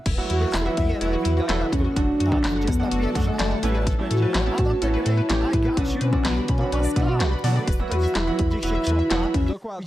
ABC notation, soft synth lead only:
X:1
M:4/4
L:1/16
Q:1/4=126
K:Amix
V:1 name="Soft synth lead"
z2 F2 E4 E6 C2 | D6 B,4 A,2 A,3 z | z2 F6 E6 E2 | C2 C2 B,2 C2 D2 D F3 z2 |
z2 F2 E4 E6 C2 |]